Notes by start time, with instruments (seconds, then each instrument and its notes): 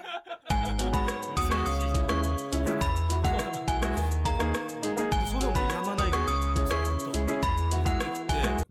0.50 sub bass G#1, nylon-string guitar G#2, synth bell G#5, kick, shaker
0.65 shaker
0.78 nylon-string guitar F#3, grand piano B3 F#4, closed hi-hat, shaker
0.93 grand piano G#3 B3 F#4, synth bell B5, kick, shaker
1.08 nylon-string guitar B3, cross-stick, shaker
1.23 shaker
1.36 sub bass D#2, grand piano B3 F#4, nylon-string guitar F#4, synth bell D#6, kick, closed hi-hat, shaker
1.51 grand piano G#3 B3 F#4, synth bell C#6, cross-stick, shaker
1.66 sub bass C#2, nylon-string guitar C#3, synth bell D#6, shaker
1.80 shaker
1.94 grand piano C#4 E4, nylon-string guitar E4, kick, closed hi-hat, shaker
2.08 sub bass D#2, grand piano G#3 C#4 E4, synth bell C#6, cross-stick, shaker
2.24 nylon-string guitar G#4, shaker
2.38 shaker
2.52 sub bass C#2, grand piano C#4 E4, nylon-string guitar C#4, closed hi-hat, shaker
2.66 grand piano G#3 C#4 E4, shaker
2.81 sub bass E2, nylon-string guitar E3, synth bell B5, kick, shaker
2.96 shaker
3.09 nylon-string guitar B3, grand piano E4 F#4, closed hi-hat, shaker
3.24 grand piano G#3 E4 F#4, synth bell F#5, kick, shaker
3.39 nylon-string guitar E4, cross-stick, shaker
3.53 shaker
3.67 sub bass B1, grand piano E4 F#4, nylon-string guitar G#4, synth bell G#5, kick, closed hi-hat, shaker
3.81 grand piano G#3 E4 F#4, cross-stick, shaker
3.97 sub bass D#2, nylon-string guitar D#3, shaker
4.11 shaker
4.25 nylon-string guitar A#3, grand piano D#4 G#4, synth bell A#5, kick, closed hi-hat, shaker
4.39 sub bass D#2, grand piano A#3 D#4 G#4, cross-stick, shaker
4.54 nylon-string guitar D#4, cross-stick, shaker
4.69 shaker
4.82 nylon-string guitar G#3, grand piano D#4 G#4, closed hi-hat, shaker
4.97 grand piano A#3 D#4 G#4, shaker
5.12 sub bass G#1, nylon-string guitar G#2, synth bell G#5, kick, shaker
5.27 shaker
5.40 nylon-string guitar F#3, grand piano F#4 G#4, closed hi-hat, shaker
5.54 grand piano B3 F#4 B4, synth bell B5, kick, shaker
5.70 nylon-string guitar B3, cross-stick, shaker
5.84 shaker
5.98 sub bass D#2, nylon-string guitar D#4, grand piano F#4 A#4, synth bell D#6, kick, closed hi-hat, shaker
6.12 grand piano B3 F#4 G#4, synth bell C#6, cross-stick, shaker
6.27 sub bass C#2, nylon-string guitar C#3, synth bell D#6, shaker
6.42 shaker
6.55 nylon-string guitar C#4, grand piano E4 G#4, kick, closed hi-hat, shaker
6.70 sub bass D#2, grand piano C#4 E4 G#4, synth bell C#6, cross-stick, shaker
6.85 nylon-string guitar E4, shaker
6.99 shaker
7.13 sub bass C#2, nylon-string guitar G#3, grand piano E4 G#4, closed hi-hat, shaker
7.27 grand piano C#4 E4 G#4, shaker
7.43 sub bass E2, nylon-string guitar E3, synth bell B5, kick, shaker
7.57 shaker
7.71 nylon-string guitar B3, grand piano E4 F#4, closed hi-hat, shaker
7.85 grand piano G#3 E4 F#4, synth bell F#5, kick, shaker
8.00 nylon-string guitar E4, cross-stick, shaker
8.15 shaker
8.28 sub bass B1, grand piano E4 F#4, nylon-string guitar G#4, synth bell G#5, kick, closed hi-hat, shaker
8.43 grand piano G#3 E4 F#4, cross-stick, shaker
8.58 sub bass D#2, nylon-string guitar D#3, shaker